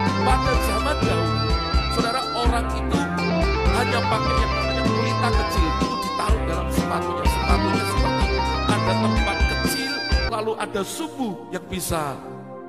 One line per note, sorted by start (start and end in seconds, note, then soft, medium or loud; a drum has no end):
0.00 0.26 G2 medium
0.00 0.28 G3 loud
0.00 10.29 G3 medium
0.00 10.29 C4 medium
0.00 10.29 E4 medium
0.00 10.29 G4 medium
0.06 0.21 C5 medium
0.06 snare loud
0.06 closed hi-hat medium
0.19 0.31 A4 medium
0.19 snare soft
0.28 0.52 C3 medium
0.28 0.52 C4 loud
0.28 kick loud
0.28 closed hi-hat medium
0.34 0.43 C5 medium
0.43 0.55 D5 medium
0.43 snare soft
0.52 0.98 C2 medium
0.52 1.00 C3 loud
0.52 kick loud
0.52 closed hi-hat medium
0.56 0.69 C5 medium
0.69 0.79 D5 medium
0.78 1.02 E5 medium
0.78 closed hi-hat medium
1.00 1.46 A2 loud
1.00 1.48 A3 medium
1.00 2.42 E5 medium
1.00 snare loud
1.00 closed hi-hat medium
1.26 snare soft
1.26 closed hi-hat medium
1.48 1.72 E2 medium
1.48 1.72 E3 medium
1.48 kick medium
1.48 closed hi-hat loud
1.72 1.96 C2 medium
1.72 1.96 C3 loud
1.72 kick loud
1.72 closed hi-hat medium
1.98 snare loud
1.98 closed hi-hat medium
2.22 closed hi-hat medium
2.44 2.90 C2 medium
2.44 2.91 C3 loud
2.44 kick loud
2.44 closed hi-hat medium
2.70 closed hi-hat medium
2.92 3.38 F2 medium
2.92 3.39 F3 medium
2.92 snare loud
2.92 closed hi-hat medium
3.17 3.30 G4 loud
3.17 closed hi-hat medium
3.31 3.43 E4 medium
3.40 3.64 C2 medium
3.40 3.64 C3 loud
3.40 3.54 G4 medium
3.40 kick loud
3.40 closed hi-hat medium
3.54 3.65 A4 medium
3.64 4.10 G2 medium
3.64 4.12 G3 loud
3.64 3.79 G4 medium
3.64 kick loud
3.64 snare soft
3.64 closed hi-hat medium
3.79 3.92 A4 medium
3.90 4.02 C5 loud
3.90 snare medium
4.04 4.14 A4 medium
4.12 4.35 C3 loud
4.12 4.36 C4 medium
4.12 4.26 C5 medium
4.12 mid tom medium
4.25 4.38 D5 medium
4.25 floor tom medium
4.36 4.82 C2 medium
4.36 4.84 C3 loud
4.36 4.50 C5 medium
4.36 kick loud
4.36 closed hi-hat medium
4.52 4.63 D5 medium
4.61 4.85 E5 medium
4.61 snare soft
4.61 closed hi-hat medium
4.84 5.29 A2 medium
4.84 5.32 A3 medium
4.84 snare loud
4.84 closed hi-hat medium
4.88 6.26 C5 loud
5.09 closed hi-hat medium
5.22 snare soft
5.32 5.55 E2 medium
5.32 5.55 E3 medium
5.32 kick loud
5.32 closed hi-hat medium
5.55 5.79 C2 medium
5.55 5.79 C3 medium
5.55 kick loud
5.55 closed hi-hat medium
5.81 snare loud
5.81 closed hi-hat medium
6.05 closed hi-hat medium
6.28 6.74 C2 medium
6.28 6.75 C3 loud
6.28 kick loud
6.28 closed hi-hat loud
6.53 closed hi-hat medium
6.75 7.21 F2 medium
6.75 7.23 F3 medium
6.75 snare loud
6.75 closed hi-hat medium
7.02 snare soft
7.02 closed hi-hat medium
7.23 7.47 C2 medium
7.23 7.47 C3 loud
7.23 7.41 A#4 medium
7.23 kick loud
7.23 closed hi-hat medium
7.43 7.57 G4 medium
7.47 7.94 G2 medium
7.47 7.95 G3 loud
7.47 kick loud
7.47 snare soft
7.47 closed hi-hat medium
7.58 7.73 D#4 loud
7.73 7.88 G4 loud
7.73 snare loud
7.73 closed hi-hat medium
7.91 8.05 C5 medium
7.96 8.19 C3 loud
7.96 8.19 C4 medium
7.96 kick loud
7.96 closed hi-hat medium
8.06 8.21 A#4 medium
8.20 8.65 C2 medium
8.20 8.67 C3 loud
8.20 8.37 G4 medium
8.20 kick loud
8.20 closed hi-hat medium
8.39 8.53 A#4 medium
8.45 closed hi-hat medium
8.54 8.69 D#5 medium
8.67 9.13 A2 medium
8.67 9.15 A3 loud
8.67 8.87 C5 loud
8.67 snare loud
8.67 closed hi-hat medium
8.87 9.01 A#4 medium
8.92 closed hi-hat medium
9.03 9.17 C5 medium
9.03 snare soft
9.15 9.39 E2 medium
9.15 9.39 E3 medium
9.15 9.32 G5 medium
9.15 kick loud
9.15 closed hi-hat loud
9.34 10.26 G5 loud
9.39 9.62 C2 medium
9.39 9.63 C3 loud
9.39 kick loud
9.39 closed hi-hat medium
9.64 snare loud
9.64 closed hi-hat medium
9.77 snare soft
9.88 closed hi-hat medium
10.11 10.29 C2 medium
10.11 10.29 C3 loud
10.11 kick loud
10.11 closed hi-hat medium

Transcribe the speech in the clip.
Pada zaman dahulu, saudara orang itu hanya pakai yang namanya pelita kecil, itu ditaruh dalam sepatunya. Sepatunya seperti ada tempat kecil, lalu ada sumbu yang bisa